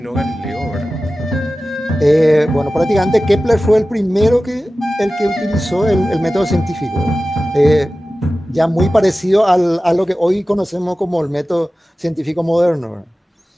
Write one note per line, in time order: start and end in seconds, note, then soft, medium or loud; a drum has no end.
0.04 taiko high medium
0.15 0.38 G5 loud
0.15 taiko low-mid loud
0.15 taiko mid loud
0.15 taiko high medium
0.40 0.46 G5 medium
0.44 0.75 F5 medium
0.44 taiko low-mid medium
0.44 taiko mid medium
0.44 taiko high medium
0.61 taiko low-mid medium
0.61 taiko mid medium
0.73 0.84 D5 medium
0.73 taiko low-mid medium
0.73 taiko mid medium
0.73 taiko high medium
0.83 0.93 F5 medium
0.90 0.98 D5 medium
0.90 taiko low-mid medium
0.90 taiko mid medium
0.97 1.04 F5 medium
1.02 1.11 D5 medium
1.02 taiko low-mid medium
1.02 taiko mid medium
1.09 1.18 F5 medium
1.17 1.34 D5 medium
1.17 taiko low-mid medium
1.17 taiko mid medium
1.17 taiko high medium
1.31 1.56 C5 medium
1.31 taiko low-mid medium
1.31 taiko mid medium
1.31 taiko high medium
1.57 1.91 C5 medium
1.57 1.62 D5 medium
1.57 taiko high medium
1.78 taiko high medium
1.89 2.49 D5 medium
1.89 taiko low-mid loud
1.89 taiko mid loud
1.89 taiko high medium
2.19 taiko high medium
2.36 taiko high medium
2.47 3.92 G5 medium
2.47 taiko low-mid loud
2.47 taiko mid loud
2.47 taiko high medium
2.77 taiko low-mid medium
2.77 taiko mid medium
2.77 taiko high medium
2.94 taiko low-mid medium
2.94 taiko mid medium
3.05 taiko low-mid medium
3.05 taiko mid medium
3.05 taiko high medium
3.22 taiko low-mid medium
3.22 taiko mid medium
3.34 taiko low-mid medium
3.34 taiko mid medium
3.34 taiko high medium
3.52 taiko low-mid medium
3.52 taiko mid medium
3.52 taiko high medium
3.63 taiko low-mid loud
3.63 taiko mid medium
3.63 taiko high medium
4.10 taiko high soft
4.21 taiko low-mid loud
4.21 taiko mid loud
4.21 taiko high medium
4.67 taiko high soft
4.79 5.06 G5 loud
4.79 taiko high medium
5.07 5.38 F5 loud
5.07 taiko high medium
5.36 5.67 D5 medium
5.36 taiko high medium
5.53 taiko low-mid loud
5.53 taiko mid loud
5.65 5.95 F5 medium
5.65 taiko high medium
5.82 taiko low-mid medium
5.82 taiko mid loud
5.82 taiko high medium
5.93 6.17 G5 medium
5.93 taiko low-mid loud
5.93 taiko mid loud
5.93 taiko high medium
6.17 6.24 G5 medium
6.22 6.51 F5 medium
6.22 taiko high medium
6.39 taiko high medium
6.50 8.19 G5 loud
6.50 taiko low-mid loud
6.50 taiko mid loud
6.50 taiko high medium
6.78 taiko high medium
6.96 taiko low-mid loud
6.96 taiko mid medium
6.96 taiko high medium
7.07 taiko low-mid medium
7.07 taiko mid loud
7.07 taiko high medium
7.36 taiko low-mid loud
7.36 taiko mid loud
7.36 taiko high medium
7.64 taiko low-mid medium
7.64 taiko mid medium
7.64 taiko high medium
7.92 taiko high medium
8.10 taiko high medium
8.22 taiko low-mid loud
8.22 taiko mid loud
8.22 taiko high medium
8.50 taiko high medium
8.68 taiko high soft
8.79 9.06 G5 medium
8.79 taiko low-mid loud
8.79 taiko mid loud
8.79 taiko high medium